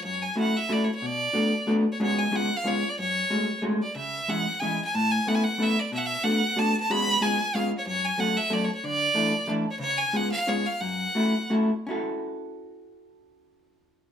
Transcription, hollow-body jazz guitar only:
\new Staff \with { instrumentName = "Hollow-body jazz guitar" } { \time 3/4 \key fis \minor \tempo 4 = 184 fis,4 <a cis' e' fis' a'>8 r8 <a cis' e' fis' a'>8 r8 | b,4 <a b d' fis' a'>8 r8 <a b d' fis' a'>8 r8 | <gis b cis' fis' gis'>4 <gis b cis' eis' gis'>8 r8 <gis b cis' eis' gis'>8 r8 | fis,4 <gis a cis' fis' gis'>8 r8 <gis a cis' fis' gis'>8 r8 |
cis4 <e gis cis' e' gis'>8 r8 <e gis cis' e' gis'>8 r8 | a,4 <a b cis' e' a'>8 r8 <a b cis' e' a'>8 r8 | b,4 <a b d' fis' a'>8 r8 <a b d' fis' a'>8 r8 | <gis b cis' fis' gis'>4 <gis b cis' eis' gis'>8 r8 <gis b cis' eis' gis'>8 r8 |
fis,4 <fis a cis' fis' a'>8 r8 <fis a cis' fis' a'>8 r8 | d4 <e a d' e' a'>8 r8 <e a d' e' a'>8 r8 | cis4 <gis b cis' eis' gis'>8 r8 <gis b cis' eis' gis'>8 r8 | fis,4 <a cis' e' fis' a'>8 r8 <a cis' e' fis' a'>8 r8 |
<cis' e' fis' a'>2.~ | <cis' e' fis' a'>2. | }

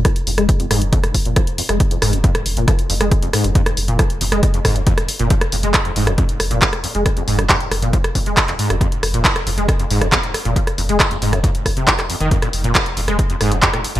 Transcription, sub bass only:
\new Staff \with { instrumentName = "Sub bass" } { \clef bass \time 4/4 \key f \minor \tempo 4 = 137 r8 f,,16 f,,16 r16 f,,16 f,,16 f,,16 r8 f,,16 f,,16 r16 f,,16 r16 f,,16 | r8 f,,16 f,,16 r16 f,,16 f,,16 f,,16 r8 f,,16 f,,16 r16 f,,16 r16 f,,16 | r8 f,,16 f,,16 r16 f,,16 f,,16 f,,16 r8 f,,16 f,,16 r16 f,,16 r16 f,,16 | r8 f,,16 f,,16 r16 f,,16 f,,16 f,,16 r8 f,,16 f,,16 r16 f,,16 r16 f,,16 |
r8 f,,16 f,,16 r16 f,,16 f,,16 f,,16 r8 f,,16 f,,16 r16 f,,16 r16 f,,16 | r8 f,,16 f,,16 r16 f,,16 f,,16 f,,16 r8 f,,16 f,,16 r16 f,,16 r16 f,,16 | r8 f,,16 f,,16 r16 f,,16 f,,16 f,,16 r8 f,,16 f,,16 r16 f,,16 r16 f,,16 | r8 f,,16 f,,16 r16 f,,16 f,,16 f,,16 r8 f,,16 f,,16 r16 f,,16 r16 f,,16 | }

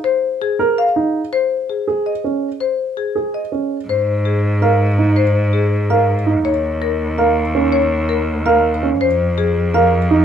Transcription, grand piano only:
\new Staff \with { instrumentName = "Grand piano" } { \time 7/8 \key aes \major \tempo 4 = 164 r4. bes'8 r8 ees'8 r8 | r4. aes'8 r8 des'8 r8 | r4. aes'8 r8 des'8 r8 | r2 bes'8 r8 ees'8 |
r2 bes'8 r8 ees'8 | r2 bes'8 r8 des'8 | r2 bes'8 r8 des'8 | r2 bes'8 r8 ees'8 | }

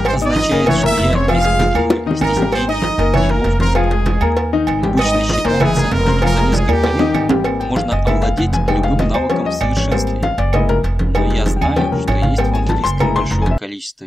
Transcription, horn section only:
\new Staff \with { instrumentName = "Horn section" } { \time 4/4 \key aes \major \tempo 4 = 194 <c' c''>8 <ees' ees''>4. <des' des''>8 <fes' fes''>4 <des' des''>8 | <f' f''>2 r4 <bes bes'>4 | <c' c''>8 <ees' ees''>4. <des' des''>8 <bes bes'>4 <bes bes'>8 | <aes aes'>2 r2 |
<ees' ees''>4 <ees' ees''>8 <c' c''>8 <aes aes'>4 <bes bes'>4 | <bes bes'>4 <aes aes'>8 <g g'>2 r8 | r1 | r1 |
r1 | r1 | r1 | }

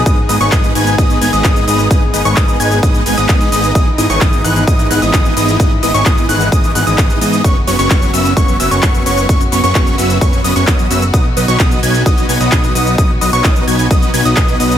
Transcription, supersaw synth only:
\new Staff \with { instrumentName = "Supersaw synth" } { \time 4/4 \key b \major \tempo 4 = 130 <gis b dis' b' dis''>16 r16 <gis b dis' b' dis''>16 <gis b dis' b' cis''>16 <gis b dis' b' dis''>8 <gis b dis' b' gis''>8 <gis b dis' b' dis''>8 <gis b dis' b' gis''>16 <gis b dis' b' dis''>16 <gis b dis' b' dis''>8 <gis b dis' b' dis''>8 | <gis b dis' b' dis''>16 r16 <gis b dis' b' dis''>16 <gis b dis' b' cis''>16 <gis b dis' b' dis''>8 <gis b dis' b' gis''>8 <gis b dis' b' dis''>8 <gis b dis' b' gis''>16 <gis b dis' b' dis''>16 <gis b dis' b' dis''>8 <gis b dis' b' dis''>8 | <e b dis' gis' dis''>16 r16 <e b dis' gis' dis''>16 <e b dis' gis' cis''>16 <e b dis' gis' dis''>8 <e b dis' gis' fis''>8 <e b dis' gis' dis''>8 <e b dis' gis' fis''>16 <e b dis' gis' dis''>16 <e b dis' gis' dis''>8 <e b dis' gis' dis''>8 | <e b dis' gis' dis''>16 r16 <e b dis' gis' dis''>16 <e b dis' gis' cis''>16 <e b dis' gis' dis''>8 <e b dis' gis' fis''>8 <e b dis' gis' dis''>8 <e b dis' gis' fis''>16 <e b dis' gis' dis''>16 <e b dis' gis' dis''>8 <e b dis' gis' dis''>8 |
<fis b cis' b' cis''>16 r16 <fis b cis' b' cis''>16 <fis b cis' b' cis''>16 <fis b cis' b' cis''>8 <fis b cis' b' e''>8 <fis b cis' b' cis''>8 <fis b cis' b' e''>16 <fis b cis' b' cis''>16 <fis b cis' b' cis''>8 <fis b cis' b' cis''>8 | <fis b cis' b' cis''>16 r16 <fis b cis' b' cis''>16 <fis b cis' b' cis''>16 <fis b cis' b' cis''>8 <fis b cis' b' e''>8 <fis b cis' b' cis''>8 <fis b cis' b' dis''>16 <fis b cis' b' cis''>16 <fis b cis' b' dis''>8 <fis b cis' b' e''>16 r16 | <fis b dis' b' dis''>16 r16 <fis b dis' b' dis''>16 <fis b dis' b' cis''>16 <fis b dis' b' dis''>8 <fis b dis' b' gis''>8 <fis b dis' b' dis''>8 <fis b dis' b' gis''>16 <fis b dis' b' dis''>16 <fis b dis' b' dis''>8 <fis b dis' b' dis''>8 | <fis b dis' b' dis''>16 r16 <fis b dis' b' dis''>16 <fis b dis' b' cis''>16 <fis b dis' b' dis''>8 <fis b dis' b' gis''>8 <fis b dis' b' dis''>8 <fis b dis' b' gis''>16 <fis b dis' b' dis''>16 <fis b dis' b' dis''>8 <fis b dis' b' dis''>8 | }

